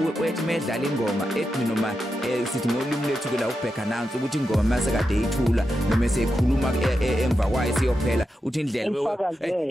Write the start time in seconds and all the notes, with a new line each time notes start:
0.05 cabasa
0.16 F#3 A3 D4 A4 C5, open hi-hat
0.27 closed hi-hat, cabasa
0.39 snare, closed hi-hat, cabasa
0.50 closed hi-hat, cabasa
0.62 open hi-hat
0.73 closed hi-hat, cabasa
0.85 G3 A#3 D4 A#4 D5, snare, closed hi-hat, cabasa
0.96 closed hi-hat, cabasa
1.08 G3 A#3 D4 A#4 F5, snare, open hi-hat
1.19 G3 A#3 D4 A#4 D5, closed hi-hat, cabasa
1.31 snare, closed hi-hat, cabasa
1.43 closed hi-hat, cabasa
1.54 G3 A#3 D4 A#4 F5, snare, open hi-hat
1.66 closed hi-hat, cabasa
1.77 G3 A#3 D4 A#4 D5, snare, closed hi-hat, cabasa
1.89 cabasa
2.00 G3 A#3 D4 A#4 F5, snare, open hi-hat
2.12 G3 A#3 D4 A#4 D5, closed hi-hat, cabasa
2.23 snare, closed hi-hat, cabasa
2.35 closed hi-hat, cabasa
2.46 G3 A#3 D4 A#4 F5, snare, open hi-hat
2.58 closed hi-hat, cabasa
2.69 G3 A3 D4 A4 D5, snare, closed hi-hat, cabasa
2.81 snare, closed hi-hat, cabasa
2.92 G3 A3 D4 A4 F5, snare, open hi-hat
3.04 G3 A3 D4 A4 D5, snare, closed hi-hat, cabasa
3.16 G3 A3 D4 A4 D5, snare, closed hi-hat, cabasa
3.27 snare, closed hi-hat, cabasa
3.39 G3 A3 D4 A4 F5, snare, open hi-hat
3.50 G3 A3 D4 A4 D5, snare, closed hi-hat, cabasa
3.62 G3 A3 D4 A4 D5
3.85 G3 A3 D4 A4 D5
4.08 G3 A3 D4 A4 D5
4.31 G3 A3 D4 A4 D5
4.54 G1 G3 A#3 D4 A#4 D5, kick, closed hi-hat, crash, cabasa
4.66 closed hi-hat, cabasa
4.77 G1 G3 A#3 D4 A#4 F5, clap, open hi-hat
4.89 G1 G3 A#3 D4 A#4 D5, closed hi-hat, cabasa
5.00 kick, clap, closed hi-hat, cabasa
5.12 closed hi-hat, cabasa
5.23 G1 G3 A#3 D4 A#4 F5, open hi-hat
5.35 closed hi-hat, cabasa
5.46 G3 A#3 D4 A#4 F5, kick, closed hi-hat, cabasa
5.58 finger snap, cabasa
5.69 G1 G3 A#3 D4 A#4 C5, open hi-hat
5.81 closed hi-hat, cabasa
5.93 kick, clap, closed hi-hat, cabasa
6.04 closed hi-hat, cabasa
6.16 open hi-hat
6.27 closed hi-hat, cabasa
6.39 D2 F#3 A3 D4 A4 D5, kick, closed hi-hat, cabasa
6.50 closed hi-hat, cabasa
6.62 D2 F#3 A3 D4 A4 F#5, open hi-hat
6.73 D2 F#3 A3 D4 A4 D5, closed hi-hat, cabasa
6.85 kick, clap, closed hi-hat, cabasa
6.96 closed hi-hat, cabasa
7.08 D2 F#3 A3 D4 A4 F#5, open hi-hat
7.19 closed hi-hat, cabasa
7.31 D2 F#3 A3 D4 A4 F#5, kick, closed hi-hat, cabasa
7.42 finger snap, cabasa
7.54 D2 F#3 A3 D4 A4 C5, open hi-hat
7.66 closed hi-hat, cabasa
7.77 kick, clap, closed hi-hat, cabasa
7.89 closed hi-hat, cabasa
8.00 open hi-hat
8.12 closed hi-hat, cabasa